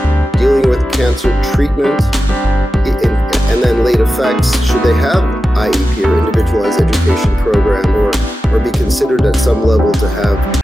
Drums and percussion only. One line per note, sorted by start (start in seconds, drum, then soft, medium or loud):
0.34 kick medium
0.64 kick loud
0.94 snare medium
0.94 clap loud
1.54 kick loud
1.99 kick medium
2.14 snare medium
2.14 clap loud
2.74 kick medium
3.04 kick medium
3.34 snare medium
3.34 clap loud
3.64 kick medium
3.94 kick loud
4.39 kick medium
4.54 snare medium
4.54 clap loud
5.14 kick medium
5.44 kick medium
5.74 snare medium
5.74 clap loud
6.34 kick loud
6.79 kick medium
6.94 snare medium
6.94 clap loud
7.24 kick medium
7.54 kick medium
7.84 kick medium
8.14 snare medium
8.14 clap loud
8.44 kick medium
8.74 kick loud
8.74 snare medium
9.19 kick medium
9.34 snare medium
9.94 kick medium
9.94 snare medium
10.24 kick loud
10.54 snare medium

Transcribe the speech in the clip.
dealing with cancer treatment and, and then late effects should they have IEP or individualized education program or or be considered at some level to have